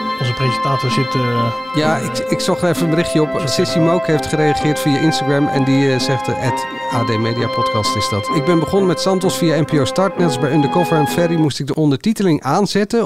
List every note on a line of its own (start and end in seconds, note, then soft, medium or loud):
0.00 2.77 A1 medium
0.00 0.25 A2 soft
0.00 0.41 C4 soft
0.00 0.41 C5 soft
0.00 1.83 C6 medium
0.00 2.25 E6 soft
0.00 1.34 A6 soft
0.42 0.52 A1 soft
0.42 0.51 A2 soft
0.42 0.72 A2 soft
0.42 0.89 C4 soft
0.42 0.88 C5 soft
0.89 0.99 A1 soft
0.89 1.17 A2 soft
0.89 0.98 A2 soft
0.89 1.35 C4 soft
0.89 1.36 C5 soft
1.36 1.44 A1 soft
1.36 1.64 A2 soft
1.36 1.45 A2 soft
1.36 1.82 C4 soft
1.36 1.82 C5 soft
1.82 1.91 A1 soft
1.82 1.91 A2 soft
1.82 2.11 A3 soft
1.82 2.29 C4 soft
1.82 2.75 C5 soft
1.82 2.29 C5 soft
2.29 2.37 A1 soft
2.29 2.37 A2 soft
2.29 2.56 A3 soft
2.29 2.74 C4 soft
2.29 2.75 C5 soft
2.74 2.82 C2 soft
2.74 6.46 C2 medium
2.74 2.83 C3 soft
2.74 3.03 C3 soft
2.74 3.20 C4 soft
2.74 3.20 C5 soft
2.74 4.11 E5 medium
3.21 3.29 C2 soft
3.21 3.49 C3 soft
3.21 3.30 C3 soft
3.21 3.67 C4 soft
3.21 3.67 C5 soft
3.67 3.75 C2 soft
3.67 3.95 C3 soft
3.67 3.76 C3 soft
3.67 4.12 C4 soft
3.67 4.13 C5 soft
4.13 4.21 C2 soft
4.13 4.22 C3 soft
4.13 4.42 C3 soft
4.13 4.59 C4 soft
4.13 4.60 C5 soft
4.13 5.53 G5 medium
4.60 4.69 C2 soft
4.60 4.88 C3 medium
4.60 4.69 C3 soft
4.60 5.06 C4 soft
4.60 5.06 C5 soft
5.06 5.15 C2 soft
5.06 5.34 C3 soft
5.06 5.15 C3 soft
5.06 5.51 C4 soft
5.06 5.51 C5 soft
5.53 5.61 C2 soft
5.53 5.61 C3 soft
5.53 5.97 C4 soft
5.53 5.81 C4 soft
5.53 5.98 C5 soft
5.53 6.46 G#5 medium
5.98 6.07 C2 soft
5.98 6.07 C3 soft
5.98 6.43 C4 soft
5.98 6.27 C4 soft
5.98 6.43 C5 soft
6.45 6.54 C2 soft
6.45 10.18 C2 medium
6.45 6.73 C3 soft
6.45 6.53 C3 soft
6.45 6.91 C4 soft
6.45 6.91 C5 soft
6.45 6.92 A#5 medium
6.92 7.00 C2 soft
6.92 7.00 C3 soft
6.92 7.20 C3 soft
6.92 7.37 C4 soft
6.92 7.37 C5 soft
6.92 9.23 C6 medium
7.38 7.46 C2 soft
7.38 7.65 C3 soft
7.38 7.47 C3 soft
7.38 7.84 C4 soft
7.38 7.83 C5 soft
7.84 7.92 C2 soft
7.84 8.12 C3 soft
7.84 7.92 C3 soft
7.84 8.30 C4 soft
7.84 8.30 C5 soft
8.30 8.38 C2 soft
8.30 8.58 C3 medium
8.30 8.39 C3 soft
8.30 8.76 C4 soft
8.30 8.76 C5 soft
8.77 8.85 C2 soft
8.77 9.04 C3 soft
8.77 8.85 C3 soft
8.77 9.22 C4 soft
8.77 9.21 C5 soft
9.22 9.30 C2 soft
9.22 9.32 C3 soft
9.22 9.67 C4 soft
9.22 9.51 C4 soft
9.22 9.68 C5 soft
9.69 9.77 C2 soft
9.69 9.77 C3 soft
9.69 10.14 C4 soft
9.69 9.97 C4 soft
9.69 10.15 C5 soft
10.15 10.23 E1 soft
10.15 11.47 E1 medium
10.15 10.24 E2 soft
10.15 10.44 E2 medium
10.15 10.61 B3 soft
10.15 10.60 G#4 soft
10.15 11.47 G#5 medium
10.60 10.68 E1 soft
10.60 10.90 E2 soft
10.60 10.71 E2 soft
10.60 11.07 B3 soft
10.60 11.07 G#4 soft
11.07 11.15 E1 soft
11.07 11.35 E2 soft
11.07 11.16 E2 soft
11.07 11.47 B3 soft
11.07 11.47 G#4 soft